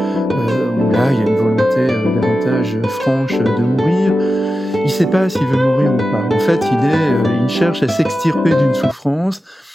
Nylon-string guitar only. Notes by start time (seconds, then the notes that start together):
Already playing: A4
0.30 B4
0.48 C5
0.94 B4
1.26 A4
1.58 C5
1.89 D5
2.23 A4
2.84 B4
3.00 C5
3.46 B4
3.79 A4
4.74 A4
5.35 B4
5.53 C5
5.99 B4
6.31 A4
6.61 G4
6.93 B4
7.25 D5
7.88 E5
8.05 B4
8.51 C5
8.83 E5